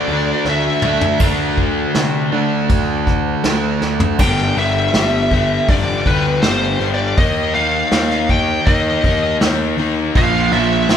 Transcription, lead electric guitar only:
Already playing: D5
0.50 E5
4.20 G5
4.58 E5
5.70 D5
6.07 B4
6.42 C5
6.94 D5
7.18 D#5
7.55 F5
8.30 G5
8.65 D#5
10.17 F5
10.53 E5

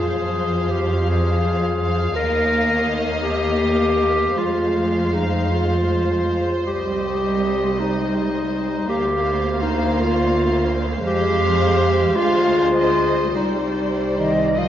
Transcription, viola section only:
Already playing: F3
2.16 A#3
4.37 G#3
6.65 G3
8.89 A#3
11.05 G#3
12.17 G#3
13.35 G3

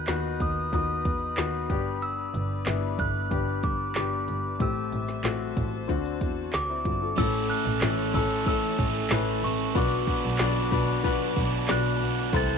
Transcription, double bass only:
0.08 D#2
0.40 D#2
0.73 D#2
1.05 E2
1.37 D#2
1.70 G1
2.34 G1
2.67 G1
2.99 G1
3.31 G1
3.63 G1
3.96 G1
4.28 G1
4.60 A1
4.93 A1
5.24 A1
5.57 A1
5.89 D2
6.21 E2
6.52 D2
6.85 G1
7.17 A1
7.66 A1
7.81 A1
8.14 A1
8.79 A1
9.11 A1
9.43 A1
9.76 B1
10.24 B1
10.40 B1
10.72 B1
11.36 B1
11.70 B1
12.01 B1
12.33 C2

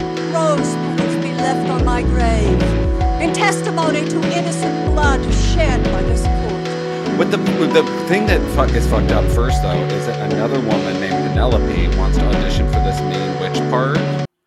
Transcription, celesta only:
Already playing: B4 C#5 F#5
0.00 F#4
0.17 B4
0.98 C#5
1.38 F#5
1.63 F#4
1.79 B4
2.60 C#5
3.01 F#5
3.25 F#4
3.41 B4
4.22 C#5
4.62 F#5
4.87 F#4
5.03 B4
5.84 C#5
6.25 F#5
6.49 F#4
6.65 B4
7.47 B4
7.71 B5
7.87 B4
8.11 F#5
8.28 B4
9.09 C#5
9.49 F#5
9.73 F#4
9.90 B4
10.71 C#5
11.11 F#5
11.35 F#4
11.52 B4
12.33 C#5
12.73 F#5
12.98 F#4
13.14 B4
13.95 C#5

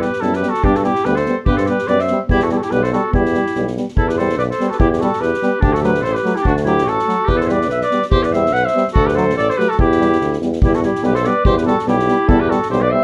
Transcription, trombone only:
0.22 G3
0.42 G3
0.63 G3
0.84 G3
1.06 G3
1.27 G3
1.48 G3
1.69 G3
1.88 G3
2.11 G3
2.31 G3
2.51 G3
2.72 G3
2.93 G3
3.14 G3
3.35 G3
3.57 G3
3.77 G3
4.19 G3
4.60 G3
5.02 G3
5.42 G3
5.83 F#3
6.24 F#3
6.65 F#3
7.07 F#3
7.49 G3
7.92 G3
8.34 G3
8.75 G3
9.17 F#3
9.57 F#3
10.00 G3
10.42 G3
10.62 G3
10.83 G3
11.03 G3
11.25 G3
11.45 G3
11.67 G3
11.87 G3
12.07 G3
12.29 G3
12.50 G3
12.71 G3
12.92 G3

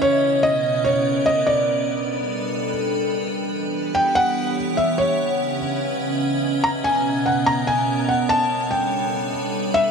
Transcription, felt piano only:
0.02 C#5
0.43 D#5
0.85 C#5
1.26 D#5
1.47 D5
3.95 G5
4.15 F#5
4.77 E5
4.98 C#5
6.64 A#5
6.84 G#5
7.26 F#5
7.46 A#5
7.67 G#5
8.09 F#5
8.29 A5
8.71 G5
9.74 E5

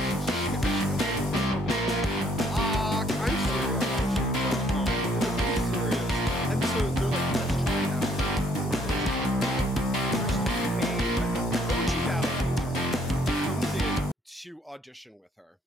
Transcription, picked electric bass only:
0.11 G1
0.28 F2
0.46 G1
0.62 G1
0.80 G1
0.97 A#1
1.15 G1
1.33 C2
1.51 G1
1.67 A#1
2.04 G1
2.20 G1
2.38 G1
2.74 G1
3.09 G1
3.45 C2
3.63 C2
3.80 C2
4.15 C2
4.51 C2
4.86 A#1
5.04 A#1
5.20 A#1
5.56 A#1
5.91 A#1
6.27 F1
6.43 F1
6.60 F1
6.97 F1
7.31 F1
7.67 G1
7.83 G1
8.00 G1
8.36 G1
8.71 B1
9.06 C2
9.23 C2
9.40 C2
9.76 C2
10.10 A1
10.46 A#1
10.63 A#1
10.81 A#1
11.17 A#1
11.51 A#1
11.87 F1
12.04 F1
12.22 F1
12.57 F1
12.92 F1
13.27 G1
13.45 G1
13.62 G1
13.97 G1

